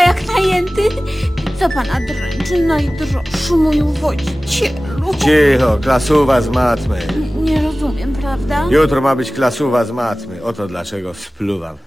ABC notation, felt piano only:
X:1
M:4/4
L:1/8
Q:"Swing 16ths" 1/4=128
K:F#dor
V:1 name="Felt piano"
[F,EA]3 [F,EA]4- [F,EA] | [F,EA]3 [F,EA]4- [F,EA] | [E,CB]3 [E,CB]4- [E,CB] | [F,B,G]3 [F,B,G]3 [F,B,G] [F,B,G] |
[F,EA]8- | [F,EA]8 |]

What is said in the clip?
jak najęty? Co pana dręczy, najdroższy mój wodzicielu? Cicho, klasuwa z matmy. N- Nie rozumiem, prawda? Jutro ma być klasuwa z matmy. Oto dlaczego spluwam.